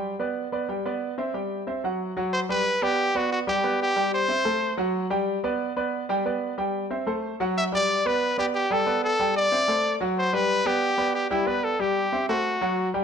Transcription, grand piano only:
X:1
M:4/4
L:1/8
Q:1/4=184
K:G
V:1 name="Grand piano"
[G,Gg] [B,Bd]2 [B,Bd] [G,Gg] [B,Bd]2 [Cce] | [G,Gg]2 [Cce] [F,Ff]2 [F,Ff]2 [G,Gg] | z [B,Bd]2 [B,Bd]2 [G,Gg] [B,Bd]2 | [G,Gg]2 [Cce] [A,Ac]2 [F,Ff]2 [G,Gg]- |
[G,Gg] [B,Bd]2 [B,Bd]2 [G,Gg] [B,Bd]2 | [G,Gg]2 [Cce] [A,Ac]2 [F,Ff]2 [G,Gg]- | [G,Gg] [B,Bd]2 [B,Bd]2 [G,Gg] [B,Bd]2 | [G,Gg]2 [Cce] [A,Ac]2 [F,Ff]2 [G,Gg]- |
[G,Gg] [B,Bd]2 [B,Bd]2 [G,Gg] [B,Bd]2 | [G,Gg]2 [Cce] [A,Ac]2 [F,Ff]2 [G,Gg] |]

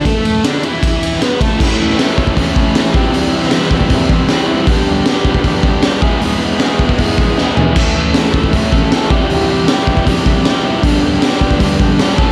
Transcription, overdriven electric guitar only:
X:1
M:4/4
L:1/8
Q:1/4=156
K:Glyd
V:1 name="Overdriven electric guitar"
[A,A]2 [D,D] [E,E]3 [B,B] [A,A] | [A,,E,A,CE] [A,CE] [E,A,CE]2 [A,,E,A,CE] [A,CE] [E,A,CE] [=C,E,G,=CE] | [=C,E,G,=CE] [G,CE] [E,G,CE]2 [C,E,G,CE] [G,CE] [E,G,CE] [G,CE] | [G,,D,G,B,DG] [G,B,DG] [G,B,DG]2 [G,,D,G,B,DG] [G,B,DG] [G,B,DG] [^G,B,E^G] |
[^G,B,E^G] [B,EG] [G,B,EG]2 [G,B,EG] [B,EG] [G,B,EG] [B,EG] | [A,,E,A,CA] [A,CA] [E,A,CA]2 [A,,E,A,CA] [A,CA] [E,A,CA] [=C,E,G,EG] | [=C,E,G,EG] [G,EG] [E,G,EG]2 [C,E,G,EG] [G,EG] [E,G,EG] [G,EG] | [G,,D,G,B,DG] [G,B,DG] [G,B,DG]2 [G,,D,G,B,DG] [G,B,DG] [G,B,DG] [A,,E,A,CA] |]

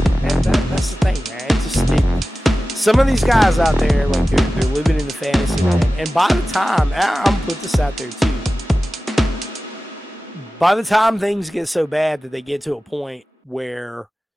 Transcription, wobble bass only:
X:1
M:4/4
L:1/16
Q:"Swing 16ths" 1/4=125
K:Fm
V:1 name="Wobble bass" clef=bass
E,,, F,,,2 F,,,3 z8 F,,,2 | F,,,2 z6 F,,,3 F,,, F,,,2 E,,,2- | E,,, F,,,2 F,,,3 z6 A,,,2 F,,2 | z16 |
z16 | z16 | z16 |]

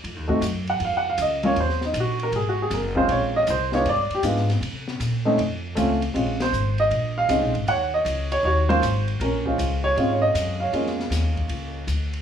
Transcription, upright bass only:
X:1
M:4/4
L:1/8
Q:"Swing" 1/4=157
K:Bbm
V:1 name="Upright bass" clef=bass
(3F,, E,, C,, G,,2 F,,2 D,,2 | E,,2 B,,,2 A,,,2 G,,,2 | B,,,2 C,,2 =G,, z A,,2 | C,2 B,,2 F,,2 D,,2 |
B,,,2 A,,,2 B,,,2 (3C,, B,,, A,,, | E,,2 D,,2 E,,2 A,,,2 | B,,,2 D,,2 A,,2 G,,2 | F,,2 E,,2 D,,2 =D,,2 |]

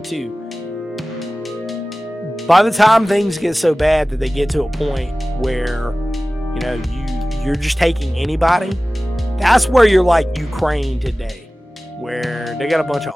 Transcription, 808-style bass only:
X:1
M:4/4
L:1/16
Q:1/4=128
K:Eb
V:1 name="808-style bass" clef=bass
z16 | z16 | E,,,3 G,,,3/2 E,,,3/2 E,,,4 E,,,4 E,,,2- | E,,,8- E,,,2 E,,,6 |
B,,,4 D,,2 B,,,2 z2 B,,,4 B,,,2- | B,,,8- B,,,2 B,,,4 E,,,2 | z16 |]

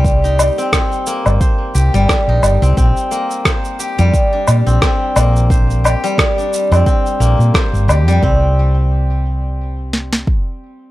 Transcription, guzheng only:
X:1
M:4/4
L:1/16
Q:"Swing 16ths" 1/4=88
K:Bbmix
V:1 name="Guzheng"
G, E2 C C z B, z c z G G,2 E2 C | C z B, z c z G G,2 D2 C C z B, z | c z G G,2 D2 C C z B, z c z G G, | C2 z12 z2 |]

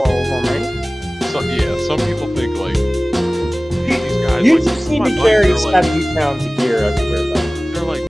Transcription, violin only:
X:1
M:7/4
L:1/8
Q:1/4=156
K:Fm
V:1 name="Violin"
a2 f2 g2 f2 c2 c2 B2 | c2 B2 c c6 z g2 | e2 f2 e2 f2 e2 d2 c2 |]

